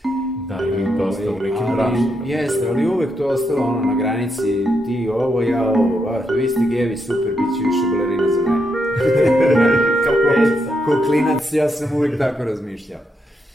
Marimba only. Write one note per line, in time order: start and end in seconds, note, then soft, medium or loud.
0.05 0.34 C4 medium
0.59 0.74 G4 medium
0.86 1.16 A#3 soft
1.40 1.55 G4 soft
1.67 1.82 C4 soft
1.95 2.25 A#3 medium
2.49 2.63 G4 medium
2.75 3.05 A#3 soft
3.30 3.45 G4 soft
3.57 3.72 C4 medium
3.84 4.14 C4 medium
4.38 4.53 G4 medium
4.66 4.96 A#3 medium
5.20 5.35 G4 soft
5.47 5.62 C4 medium
5.75 6.05 A#3 medium
6.29 6.44 G4 medium
6.56 6.86 A#3 medium
7.10 7.25 G4 medium
7.38 7.53 C4 medium
7.65 7.95 C4 medium
8.19 8.34 G4 medium
8.46 8.76 A#3 medium
9.01 9.16 G4 medium
9.28 9.43 C4 medium
9.55 9.85 A#3 medium
10.09 10.24 G4 medium
10.36 10.67 A#3 medium
10.92 11.06 G4 medium
11.19 11.34 C4 medium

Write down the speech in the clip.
Da, ili to ostalo u nekim brašnom. Jeste, ali uvek to ostalo ono na granici, ti ovo, ja ovo, a, vi ste gejevi, super, bit će više balerina za mene. Kao peca. Ko, ko klinac, ja sam uvek tako razmišljao.